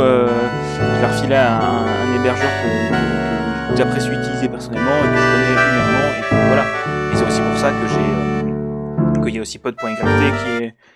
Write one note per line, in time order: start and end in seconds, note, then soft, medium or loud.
0.00 0.47 A1 medium
0.00 0.47 A2 medium
0.00 0.46 E3 medium
0.00 0.46 A3 medium
0.00 0.47 C#4 medium
0.00 0.48 A4 medium
0.26 1.28 A4 medium
0.26 1.28 B4 medium
0.26 0.78 F#5 medium
0.52 0.75 D2 soft
0.52 0.75 D3 soft
0.52 0.74 A3 soft
0.52 0.75 B3 soft
0.52 0.75 F#4 soft
0.77 1.54 A1 medium
0.77 1.54 A2 medium
0.77 1.53 D3 medium
0.77 1.54 A3 medium
0.77 1.55 B3 medium
0.77 1.54 F#5 medium
0.77 1.29 A5 medium
0.82 1.55 F#4 medium
1.34 1.57 B5 medium
1.56 2.58 G1 medium
1.56 2.58 G2 medium
1.56 2.57 D3 medium
1.56 2.58 G3 medium
1.56 2.59 B3 medium
1.56 1.84 F#5 medium
1.60 2.60 F#4 medium
1.60 1.86 C#6 medium
1.85 2.60 D5 medium
1.85 2.60 F#5 medium
1.85 2.35 B5 medium
2.39 2.90 C#5 medium
2.39 3.39 E5 medium
2.39 2.88 A#5 medium
2.63 2.86 F#2 soft
2.63 2.86 E3 soft
2.63 2.86 F#3 soft
2.63 2.85 A#3 soft
2.63 2.86 C#4 soft
2.63 2.86 F#4 soft
2.89 3.65 C#2 medium
2.89 3.65 C#3 medium
2.89 3.64 E3 medium
2.89 3.65 A#3 medium
2.89 3.66 C#4 medium
2.89 3.66 F#4 medium
2.89 3.66 A#4 soft
2.89 4.44 C#5 soft
2.89 4.45 F#5 medium
3.67 4.69 B1 medium
3.67 4.69 B2 medium
3.67 4.68 D3 medium
3.67 4.68 A3 medium
3.67 4.69 B3 medium
3.67 4.69 F#4 medium
4.74 4.96 E2 medium
4.74 4.96 D3 soft
4.74 4.96 E3 soft
4.74 4.96 G3 soft
4.74 4.96 B3 soft
4.74 4.96 E4 soft
4.74 5.75 G4 medium
4.74 5.76 B4 medium
4.74 5.14 D5 medium
4.99 5.75 B1 medium
4.99 5.75 B2 medium
4.99 5.74 D3 medium
4.99 5.75 G3 medium
4.99 5.76 B3 medium
4.99 5.76 E4 medium
5.15 5.54 D5 medium
5.15 5.55 A5 loud
5.55 6.29 D5 medium
5.55 6.20 E5 medium
5.55 6.16 G5 medium
5.79 6.01 A1 medium
5.79 6.01 A2 medium
5.79 6.01 D3 medium
5.79 6.01 G3 medium
5.79 6.01 A3 medium
5.79 6.01 E4 medium
6.21 6.82 G4 medium
6.21 6.82 C#5 medium
6.21 6.74 E5 medium
6.31 6.53 A1 medium
6.31 6.54 A2 medium
6.31 6.53 C#3 medium
6.31 6.53 G3 medium
6.31 6.54 A3 medium
6.31 6.54 E4 medium
6.73 8.41 F#4 medium
6.73 8.41 A4 medium
6.73 8.41 D5 medium
6.85 7.07 D2 medium
6.85 7.07 D3 soft
6.85 7.07 F#3 soft
6.85 7.07 A3 soft
6.85 7.07 F#4 soft
7.11 7.87 A1 medium
7.11 7.87 A2 medium
7.11 7.86 D3 medium
7.11 7.87 F#3 medium
7.11 7.88 A3 medium
7.11 7.88 F#4 medium
7.89 8.92 D2 medium
7.89 8.92 D3 medium
7.89 8.92 F#3 medium
7.89 8.93 A3 medium
7.89 8.93 F#4 medium
8.97 9.20 D2 medium
8.97 9.20 D3 medium
8.97 9.20 F3 medium
8.97 9.20 A3 medium
8.97 9.20 E4 medium
9.78 10.04 E5 medium
10.02 10.25 G1 medium
10.02 10.25 G2 medium
10.02 10.24 D3 medium
10.02 10.25 G3 medium
10.02 10.25 A#3 medium
10.02 10.25 G4 medium
10.02 10.60 A#4 medium
10.02 10.60 D5 medium
10.02 10.28 G5 medium
10.32 10.43 E5 medium
10.45 10.60 F5 medium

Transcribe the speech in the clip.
euh, je la refilais à un hébergeur que, que, que j'apprécie utiliser personnellement et que je connais humainement et que voilà. Et c'est aussi pour ça que j'ai, euh, qu'il y a aussi pod.yt qui est,